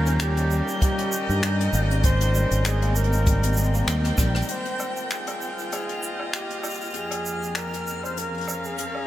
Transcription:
0.00 0.60 D#2 medium
0.00 0.41 G3 medium
0.00 2.04 G3 medium
0.00 0.80 A#3 medium
0.00 2.04 C#4 medium
0.00 0.24 A#4 loud
0.00 5.48 A#4 medium
0.00 0.58 F5 medium
0.00 4.50 G6 medium
0.06 0.98 C#4 medium
0.06 closed hi-hat soft
0.06 shaker soft
0.20 0.82 G4 medium
0.20 finger snap medium
0.20 closed hi-hat medium
0.20 shaker medium
0.37 1.28 D#3 medium
0.37 closed hi-hat medium
0.37 shaker soft
0.50 1.33 G3 medium
0.50 shaker medium
0.68 3.03 D#5 medium
0.68 shaker soft
0.81 1.73 A#3 medium
0.81 1.46 G4 medium
0.81 kick loud
0.81 closed hi-hat medium
0.81 shaker medium
0.98 1.90 C#4 medium
0.98 closed hi-hat medium
1.12 shaker medium
1.29 1.68 G2 medium
1.29 2.09 D#3 medium
1.29 shaker soft
1.43 2.09 G3 medium
1.43 1.92 D#4 medium
1.43 finger snap medium
1.43 closed hi-hat medium
1.43 shaker medium
1.60 closed hi-hat medium
1.73 2.44 G#1 medium
1.73 2.82 A#3 medium
1.73 shaker medium
1.91 5.77 C#4 medium
1.91 closed hi-hat soft
1.91 shaker soft
2.03 2.68 C5 loud
2.03 kick loud
2.03 closed hi-hat medium
2.03 shaker medium
2.21 3.12 D#3 medium
2.21 closed hi-hat medium
2.21 shaker soft
2.31 3.16 G3 medium
2.31 5.47 C4 medium
2.31 shaker medium
2.51 3.82 G#1 medium
2.51 closed hi-hat soft
2.51 shaker soft
2.65 3.16 G#3 medium
2.65 2.98 G#4 medium
2.65 finger snap medium
2.65 closed hi-hat medium
2.65 shaker medium
2.82 3.74 A#3 medium
2.82 closed hi-hat medium
2.96 3.88 A#4 loud
2.96 shaker medium
3.04 closed hi-hat soft
3.13 4.04 D#3 medium
3.13 7.93 G5 medium
3.13 shaker soft
3.26 4.08 G3 medium
3.26 kick loud
3.26 closed hi-hat medium
3.26 shaker medium
3.43 closed hi-hat medium
3.43 shaker soft
3.53 shaker soft
3.57 4.08 G#3 medium
3.57 shaker medium
3.63 shaker soft
3.74 8.03 A#3 medium
3.74 shaker soft
3.87 4.11 D#2 medium
3.87 finger snap loud
3.87 cross-stick medium
3.87 closed hi-hat medium
3.87 shaker medium
4.04 4.54 D#3 medium
4.04 cross-stick soft
4.04 closed hi-hat medium
4.18 4.42 A#1 medium
4.18 4.54 G3 medium
4.18 kick medium
4.18 cross-stick medium
4.18 shaker medium
4.35 cross-stick medium
4.35 closed hi-hat soft
4.42 shaker soft
4.49 5.06 C5 medium
4.49 9.06 F6 medium
4.49 closed hi-hat medium
4.49 shaker soft
4.65 closed hi-hat soft
4.79 7.92 F4 medium
4.79 low woodblock medium
4.79 shaker soft
4.79 shaker medium
4.97 shaker soft
5.05 5.13 A#4 medium
5.10 5.72 G#4 medium
5.10 finger snap medium
5.10 shaker soft
5.27 closed hi-hat soft
5.27 low woodblock medium
5.27 shaker soft
5.41 shaker medium
5.59 7.93 D#5 medium
5.59 shaker soft
5.72 6.29 G#4 medium
5.72 closed hi-hat medium
5.72 low woodblock medium
5.72 shaker soft
5.89 closed hi-hat soft
6.03 shaker medium
6.20 low woodblock medium
6.33 6.78 G4 medium
6.33 finger snap medium
6.33 closed hi-hat medium
6.33 shaker soft
6.50 closed hi-hat soft
6.63 low woodblock medium
6.63 shaker medium
6.70 shaker medium
6.74 shaker soft
6.81 shaker soft
6.84 shaker soft
6.90 9.06 F2 medium
6.90 shaker soft
6.94 7.58 G#4 medium
6.94 closed hi-hat medium
6.94 shaker medium
7.11 closed hi-hat soft
7.11 low woodblock medium
7.11 shaker soft
7.25 shaker medium
7.43 shaker soft
7.55 8.05 A#4 medium
7.55 finger snap medium
7.55 closed hi-hat medium
7.55 low woodblock medium
7.55 shaker soft
7.74 closed hi-hat soft
7.74 shaker soft
7.83 9.06 C#4 medium
7.87 shaker medium
8.03 9.06 A#4 medium
8.03 8.20 C5 medium
8.03 9.06 F5 medium
8.03 low woodblock medium
8.03 shaker soft
8.17 8.68 A#4 medium
8.17 closed hi-hat medium
8.17 shaker medium
8.34 closed hi-hat soft
8.38 closed hi-hat soft
8.41 closed hi-hat soft
8.44 closed hi-hat soft
8.44 low woodblock medium
8.48 shaker medium
8.64 8.78 G#4 medium
8.64 shaker soft
8.78 8.88 G#4 medium
8.78 closed hi-hat medium
8.78 shaker soft
8.86 8.96 A#4 medium
8.95 9.06 G#4 medium
8.95 low woodblock medium

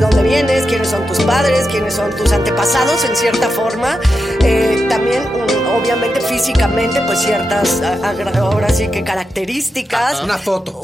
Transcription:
0.00 0.12 C4 medium
0.00 1.16 C4 medium
0.00 0.12 F4 medium
0.00 1.16 F4 medium
0.00 0.14 G#4 medium
0.00 0.14 A4 medium
0.00 1.17 A4 medium
0.00 0.13 C5 medium
0.12 1.15 F1 medium
0.12 1.15 F2 soft
0.12 4.36 F3 medium
0.12 2.24 A3 soft
0.12 0.77 C4 medium
0.12 1.18 C4 medium
0.12 0.77 F4 medium
0.12 0.19 G4 soft
0.12 1.18 A4 medium
0.12 0.77 C5 medium
0.12 kick medium
0.12 closed hi-hat medium
0.19 0.80 A4 medium
0.48 closed hi-hat soft
0.84 closed hi-hat soft
1.18 2.22 F1 medium
1.18 2.22 F2 medium
1.18 2.25 D#3 medium
1.18 1.83 D4 medium
1.18 1.84 D#4 soft
1.18 2.25 G4 medium
1.18 1.84 G4 medium
1.18 2.22 G4 medium
1.18 1.84 A4 medium
1.18 2.22 A4 medium
1.18 4.37 D5 medium
1.18 1.91 D5 medium
1.18 cross-stick medium
1.18 closed hi-hat medium
1.55 closed hi-hat soft
1.91 2.27 C5 medium
1.91 closed hi-hat soft
2.24 4.36 A#1 medium
2.24 4.36 A#2 soft
2.24 2.90 A#3 medium
2.24 6.51 A#3 soft
2.24 2.32 C#4 soft
2.24 3.75 D4 medium
2.24 2.90 F4 medium
2.24 2.91 A#4 medium
2.24 4.38 A#4 medium
2.24 3.79 A#4 medium
2.24 kick medium
2.24 closed hi-hat medium
2.28 2.94 D4 medium
2.28 3.75 F4 medium
2.62 closed hi-hat soft
2.98 closed hi-hat medium
3.33 3.98 A#3 medium
3.33 3.98 D4 medium
3.33 3.98 F4 medium
3.33 3.40 A#4 medium
3.33 cross-stick medium
3.33 closed hi-hat medium
3.41 4.02 C5 medium
3.70 closed hi-hat soft
4.05 5.45 A#3 medium
4.05 5.45 E4 medium
4.05 5.45 G4 medium
4.05 kick medium
4.05 closed hi-hat soft
4.39 6.50 C2 medium
4.39 6.50 C3 soft
4.39 6.53 E3 medium
4.39 5.05 C4 medium
4.39 8.66 C4 medium
4.39 5.05 E4 medium
4.39 5.05 G4 medium
4.39 6.53 G4 medium
4.39 5.05 A#4 medium
4.39 kick medium
4.39 closed hi-hat medium
4.77 closed hi-hat soft
5.12 closed hi-hat soft
5.46 6.12 C4 medium
5.46 6.12 E4 medium
5.46 6.52 E4 medium
5.46 6.13 G4 medium
5.46 6.52 G4 medium
5.46 6.13 C5 medium
5.46 6.20 C5 medium
5.46 cross-stick medium
5.46 closed hi-hat medium
5.85 closed hi-hat soft
6.20 6.53 E5 medium
6.20 closed hi-hat soft
6.54 8.66 F1 soft
6.54 8.66 F2 soft
6.54 8.67 F3 medium
6.54 8.67 A3 medium
6.54 7.20 C4 medium
6.54 7.20 F4 medium
6.54 8.67 A4 medium
6.54 7.21 A4 soft
6.54 7.95 A4 medium
6.54 7.21 C5 medium
6.54 7.95 C5 medium
6.54 7.94 F5 medium
6.54 kick medium
6.54 closed hi-hat medium
6.91 closed hi-hat soft
7.27 closed hi-hat soft
7.62 8.27 C4 medium
7.62 8.27 F4 medium
7.62 8.27 A4 medium
7.62 7.69 B4 medium
7.62 snare soft
7.69 8.31 C5 medium
8.34 mid tom medium
8.52 floor tom medium
8.68 9.02 F2 medium
8.68 9.03 F3 medium
8.68 9.03 A3 soft
8.68 9.02 C4 medium
8.68 9.03 C4 medium
8.68 9.02 F4 medium
8.68 9.02 A4 medium
8.68 9.03 A4 medium
8.68 9.02 C5 medium
8.68 kick medium
8.68 floor tom medium
8.68 ride bell medium

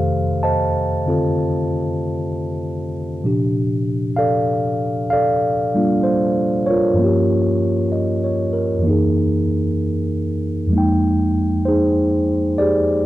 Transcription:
0.00 3.20 F2 soft
0.00 3.22 C3 soft
0.00 3.25 D#3 soft
0.00 3.23 A3 soft
0.00 3.25 G4 soft
0.00 1.08 A4 soft
0.00 0.43 C5 soft
0.00 0.39 F5 medium
0.43 2.91 C5 soft
0.43 2.90 D#5 soft
0.43 2.90 A5 medium
1.07 3.23 D3 soft
1.07 3.24 C4 soft
1.07 3.24 F4 soft
1.07 3.25 A4 soft
3.24 6.98 A#2 soft
3.24 6.98 C3 soft
3.24 6.95 F3 soft
3.24 5.75 D4 soft
3.24 6.99 G4 soft
4.16 5.12 A4 medium
4.16 5.12 D5 soft
4.16 5.06 F5 medium
5.10 6.95 A4 medium
5.10 6.95 D5 medium
5.10 6.07 F5 medium
5.75 6.98 G3 soft
5.75 6.98 A#3 soft
5.75 6.98 D4 soft
5.75 6.69 F4 soft
6.04 6.70 C5 medium
6.66 8.82 F4 soft
6.66 8.52 A#4 soft
6.66 8.23 C#5 medium
6.94 8.82 G2 soft
6.94 8.84 F3 soft
6.99 8.83 A#3 soft
6.99 8.86 C#4 soft
7.04 8.88 G4 soft
7.92 8.51 D#5 soft
8.24 8.72 C#5 soft
8.53 9.02 A#4 soft
8.79 10.68 F#2 soft
8.79 10.70 E3 soft
8.84 10.71 A#3 soft
8.84 10.73 D#4 soft
8.90 10.74 G#4 soft
10.67 13.06 F2 soft
10.67 13.06 F3 soft
10.71 13.06 G#3 soft
10.71 13.06 A#3 soft
10.76 11.67 D#4 soft
10.76 13.06 G5 soft
11.65 13.06 D#4 soft
11.65 12.58 G#4 soft
11.65 12.54 C5 medium
12.58 13.06 G4 medium
12.58 13.06 G#4 medium
12.58 13.06 D5 medium

